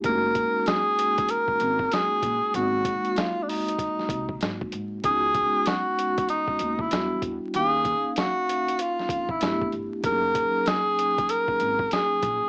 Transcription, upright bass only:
X:1
M:4/4
L:1/16
Q:"Swing 16ths" 1/4=96
K:Gb
V:1 name="Upright bass" clef=bass
G,,,3 z6 z A,,,2 z2 B,,, z | A,,,3 z6 z =C,,2 A,,2 A,,2 | D,,3 z6 z E,,2 =E,,2 E,, z | E,,3 z6 z F,,2 =G,,,2 G,,, z |
G,,,3 z6 z A,,,2 z2 B,,, z |]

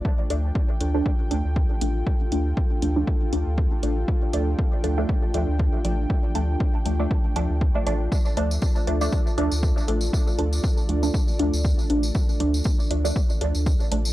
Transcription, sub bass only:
X:1
M:4/4
L:1/16
Q:"Swing 16ths" 1/4=119
K:Dm
V:1 name="Sub bass" clef=bass
z2 D,,2 z2 D,,2 z2 D,, D,,2 z A,,,2 | z2 D,,2 z2 D,,2 z2 D,, D,,2 z A,,,2 | z2 D,,2 z2 D,,2 z2 D,, D,,2 z A,,,2 | z2 D,,2 z2 D,,2 z2 D,, D,,2 z A,,,2 |
z2 D,,2 z2 D,,2 z2 D,, D,,2 z A,,,2 | z2 D,,2 z2 D,,2 z2 D,, D,,2 z A,,,2 | z2 D,,2 z2 D,,2 z2 D,, D,,2 z A,,,2 |]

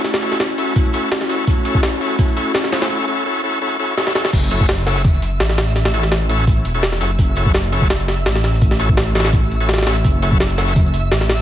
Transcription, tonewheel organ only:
X:1
M:4/4
L:1/16
Q:1/4=168
K:F#m
V:1 name="Tonewheel organ"
z2 [CEFA]2 z2 [CEFA]2 z2 [CEFA]2 z2 [CEFA]2 | z2 [CEFA]2 z2 [CEFA]2 z2 [CEFA]2 z2 [CEFA]2 | [CEFA]2 [CEFA]2 [CEFA]2 [CEFA]2 [CEFA]2 [CEFA]2 [CEFA]2 [CEFA]2 | z2 [CEFA]2 z2 [CEFA]2 z8 |
z2 [CEFA] z3 [CEFA]2 z3 [CEFA] z2 [CEFA] z | z2 [CEFA]2 z2 [CEFA]2 z8 | z2 [CEFA] z3 [CEFA]2 z3 [CEFA] z2 [CEFA] z | z2 [CEFA]2 z2 [CEFA]2 z8 |]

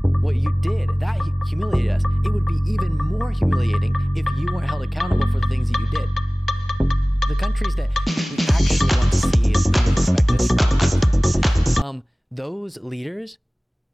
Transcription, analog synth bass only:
X:1
M:4/4
L:1/16
Q:1/4=142
K:none
V:1 name="Analog synth bass" clef=bass
^F,,,16 | ^F,,,16 | ^F,,,16 | ^F,,,16 |
^F,,,12 z4 | z ^F,,, F,,, F,,, z F,,, F,,, F,,, z F,,, F,,, F,,, z F,,, F,,, ^F,, | z B,,, B,,, B,,, z ^F,,, F,,, F,,, z F,,, F,,, F,,, z E,,, E,,, E,,, |]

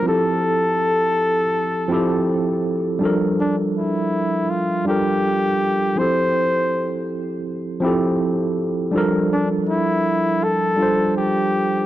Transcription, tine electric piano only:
X:1
M:4/4
L:1/8
Q:"Swing 16ths" 1/4=81
K:Gdor
V:1 name="Tine electric piano"
[F,CEGA]4 z [F,CEGA]3 | [F,G,DAB]4 z [G,DFAB]3 | [F,CEGA]4 z [F,CEGA]3 | [F,G,DAB]4 z [G,DFAc]3 |]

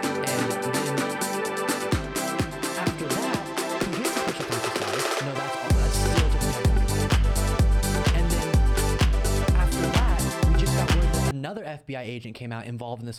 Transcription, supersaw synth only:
X:1
M:4/4
L:1/16
Q:1/4=127
K:G
V:1 name="Supersaw synth"
[GABdg]2 [GABdg]3 [GABda]3 [GABdg]3 [GABda]4 [GABda] | [EGceg]2 [EGceg]3 [EGcea]3 [EGceg]3 [EGcea]4 [EGcea] | [EGceg]2 [EGceg]3 [EGcea]3 [EGceg]2 [EGcea] z2 [EGceg] [EGceg]2 | [GABdg]2 [GABdg]3 [GABda]3 [GABdg]2 [GABda] z2 [GABde] [GABde]2 |
[GABdg]2 [GABdg]3 [GABda]3 [GABdg]2 [GABda] z2 [GABde] [GABde]2 | [EGceg]2 [EGceg]3 [EGcea]3 [EGceg]2 [EGcea] z2 [EGceg] [EGceg]2 |]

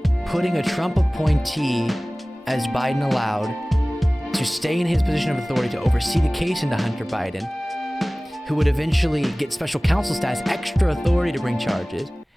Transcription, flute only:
X:1
M:4/4
L:1/8
Q:"Swing 16ths" 1/4=98
K:Cdor
V:1 name="Flute"
f3 g2 a z2 | g3 a2 f z2 | f3 g2 a z2 | g3 a2 f z2 |
f3 g2 a z2 |]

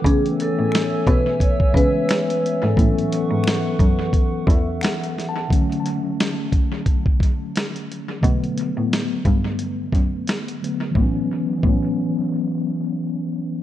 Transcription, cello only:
X:1
M:4/4
L:1/16
Q:"Swing 16ths" 1/4=88
K:A
V:1 name="Cello" clef=bass
C,3 A,, z2 B,,4 C,2 z3 G,, | A,,3 G,, z2 F,,4 E,,2 z4 | z16 | B,,3 A,, z2 =G,,4 F,,2 z4 |
A,, z3 A,,12 |]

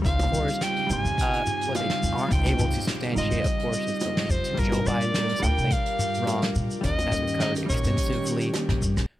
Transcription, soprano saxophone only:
X:1
M:4/4
L:1/8
Q:"Swing 16ths" 1/4=106
K:Dblyd
V:1 name="Soprano saxophone"
f2 g a3 f2 | g2 z e4 c | B =d2 g f3 z | e2 e d3 z2 |]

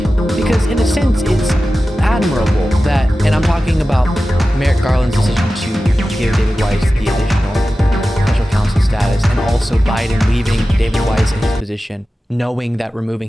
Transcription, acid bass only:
X:1
M:4/4
L:1/16
Q:"Swing 16ths" 1/4=124
K:Gphr
V:1 name="Acid bass" clef=bass
F,, F, F,, F,, G,, z F,, G,, F, A,, A,, F,, F,, z F,, z | F,, F, F,, F,, G,, z F,, G,, F, A,, A,, F,, F,, z F,, z | F,, F, F,, F,, G,, z F,, G,, F, A,, A,, F,, F,, z F,, z | G,, G, G,, G,, A,, z G,, A,, G, B,, B,, G,, G,, z G,, z |
G,, G, G,, G,, A,, z G,, A,, G, B,, B,, G,, G,, z G,, z | G,, G, G,, G,, A,, z G,, A,, G, B,, B,, G,, G,, z G,, z |]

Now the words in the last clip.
Because in a sense, it's admirable that, and I'm talking about Merrick Garland's decision to give David Weiss the additional special counsel status, and also Biden leaving David Weiss in his position, knowing that removing